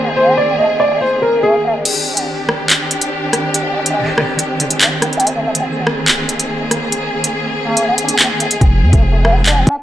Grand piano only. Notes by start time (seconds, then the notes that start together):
Already playing: C5
0.16 C5
0.37 D5
0.59 D#5
0.80 D5
1.01 C5
1.22 A#4
1.43 G#4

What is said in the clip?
Navidad como que resurgió otra vez, o sea, que otra vez un exitazo la canción. Entonces, ahora como que se me, se me ocurrió hacerlo,